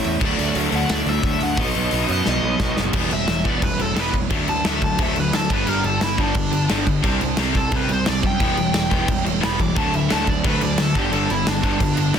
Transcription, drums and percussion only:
0.04 open hi-hat medium
0.21 kick loud
0.21 crash loud
0.39 open hi-hat medium
0.55 open hi-hat medium
0.72 open hi-hat medium
0.90 snare loud
0.90 open hi-hat medium
1.07 open hi-hat medium
1.23 kick medium
1.23 open hi-hat medium
1.41 open hi-hat medium
1.57 kick loud
1.57 open hi-hat medium
1.75 open hi-hat medium
1.91 open hi-hat medium
2.08 open hi-hat medium
2.26 snare medium
2.60 kick loud
2.60 snare medium
2.77 snare medium
2.93 kick loud
2.93 crash loud
2.93 crash medium
3.11 crash medium
3.27 snare loud
3.27 crash medium
3.45 kick medium
3.45 crash medium
3.62 kick loud
3.62 crash medium
3.79 crash medium
3.96 snare loud
3.96 crash medium
4.14 kick medium
4.14 crash medium
4.30 kick loud
4.30 crash medium
4.48 crash medium
4.65 snare loud
4.65 crash medium
4.82 kick medium
4.82 crash medium
4.98 kick loud
4.98 crash medium
5.16 crash medium
5.33 snare loud
5.33 crash medium
5.50 kick loud
5.50 crash medium
5.67 crash medium
5.84 crash medium
6.01 snare loud
6.01 crash medium
6.18 kick medium
6.18 crash medium
6.34 kick loud
6.34 crash medium
6.52 crash medium
6.69 snare loud
6.69 crash medium
6.87 kick medium
6.87 crash medium
7.04 kick loud
7.04 crash medium
7.21 crash medium
7.37 snare loud
7.37 crash medium
7.55 kick medium
7.55 crash medium
7.72 kick loud
7.72 crash medium
7.89 crash medium
8.06 snare loud
8.06 crash loud
8.23 kick medium
8.23 crash medium
8.40 kick loud
8.40 crash medium
8.57 crash medium
8.74 snare loud
8.74 crash medium
8.91 kick medium
8.91 crash medium
9.08 kick loud
9.08 crash medium
9.26 crash medium
9.43 snare loud
9.43 crash medium
9.60 kick medium
9.60 crash medium
9.76 kick loud
9.76 crash medium
9.94 crash medium
10.10 snare loud
10.10 crash medium
10.27 kick medium
10.27 crash medium
10.44 kick loud
10.44 crash loud
10.61 crash medium
10.78 snare loud
10.78 crash loud
10.95 kick medium
10.95 crash medium
11.12 crash medium
11.30 crash medium
11.47 snare loud
11.47 crash medium
11.63 kick medium
11.63 crash medium
11.80 kick loud
11.80 crash medium
11.97 crash medium
12.14 snare loud
12.14 crash medium

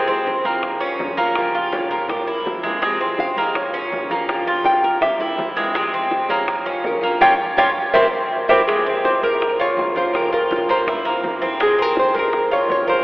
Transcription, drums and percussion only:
0.08 high bongo soft
0.08 high conga soft
0.27 high bongo medium
0.27 high conga medium
0.45 high bongo soft
0.45 high conga soft
0.63 high bongo medium
0.63 high conga soft
0.81 high conga soft
0.99 high bongo soft
0.99 low bongo medium
0.99 high conga medium
1.18 high bongo soft
1.18 high conga medium
1.35 high bongo medium
1.35 high conga soft
1.54 high bongo soft
1.54 high conga soft
1.73 high bongo medium
1.73 high conga medium
1.90 high bongo soft
1.90 high conga soft
2.09 high bongo medium
2.09 high conga soft
2.09 low conga medium
2.27 high conga soft
2.45 high bongo soft
2.45 low bongo medium
2.45 high conga medium
2.64 high bongo soft
2.64 high conga medium
2.82 high bongo medium
2.82 high conga soft
3.00 high bongo soft
3.00 high conga soft
3.18 high bongo medium
3.18 high conga medium
3.37 high bongo soft
3.37 high conga soft
3.55 high bongo medium
3.55 high conga soft
3.73 high conga soft
3.92 high bongo soft
3.92 low bongo medium
3.92 high conga medium
4.10 high bongo soft
4.10 high conga medium
4.29 high bongo medium
4.29 high conga soft
4.47 high bongo soft
4.47 high conga soft
4.64 high bongo medium
4.64 high conga medium
4.83 high bongo soft
4.83 high conga soft
5.01 high bongo medium
5.01 high conga soft
5.01 low conga medium
5.20 high conga soft
5.20 low conga medium
5.38 high bongo soft
5.38 low bongo medium
5.38 high conga medium
5.56 high bongo soft
5.56 high conga medium
5.75 high bongo medium
5.75 high conga soft
5.93 high bongo soft
5.93 high conga soft
6.11 high bongo medium
6.11 high conga medium
6.29 high bongo soft
6.29 high conga soft
6.48 high bongo medium
6.48 high conga soft
6.66 high conga soft
6.84 high bongo soft
6.84 low bongo medium
6.84 high conga medium
7.01 high bongo soft
7.01 high conga medium
7.21 low bongo loud
7.21 high conga loud
7.58 low bongo medium
7.58 high conga medium
7.94 low bongo loud
7.94 high conga loud
8.49 low bongo loud
8.49 high conga medium
8.68 high bongo medium
8.68 high conga soft
8.87 high bongo soft
8.87 high conga soft
9.05 high bongo medium
9.05 high conga medium
9.23 high bongo soft
9.23 high conga soft
9.40 high bongo medium
9.40 high conga soft
9.59 high conga soft
9.77 high bongo soft
9.77 low bongo medium
9.77 high conga medium
9.95 high bongo soft
9.95 high conga medium
10.14 high bongo medium
10.14 high conga soft
10.33 high bongo soft
10.33 high conga soft
10.51 high bongo medium
10.51 high conga medium
10.69 high bongo soft
10.69 high conga soft
10.87 high bongo medium
10.87 high conga soft
10.87 low conga medium
11.06 high conga soft
11.24 high bongo soft
11.24 low bongo medium
11.24 high conga medium
11.42 high bongo soft
11.42 high conga medium
11.60 high bongo medium
11.60 high conga soft
11.79 high bongo soft
11.79 high conga soft
11.97 high bongo medium
11.97 high conga medium
12.16 high bongo soft
12.16 high conga soft
12.33 high bongo medium
12.33 high conga soft
12.51 high conga soft
12.68 high bongo soft
12.68 low bongo medium
12.68 high conga medium
12.87 high bongo soft
12.87 high conga medium

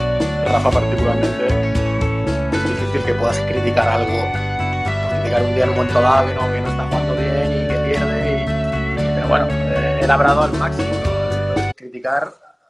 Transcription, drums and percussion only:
0.20 snare loud
0.20 closed hi-hat medium
0.47 open hi-hat medium
0.73 kick loud
0.73 closed hi-hat loud
0.98 kick loud
0.98 closed hi-hat medium
1.23 snare loud
1.23 closed hi-hat loud
1.49 kick loud
1.49 closed hi-hat medium
1.75 kick loud
1.75 closed hi-hat medium
2.01 kick medium
2.01 closed hi-hat medium
2.27 snare medium
2.52 snare medium
2.65 snare loud
10.01 snare medium
10.27 snare medium
10.40 snare medium
10.53 snare medium
10.79 snare medium
10.92 snare medium
11.05 kick loud
11.05 closed hi-hat medium
11.32 closed hi-hat medium
11.56 snare loud
11.56 closed hi-hat medium

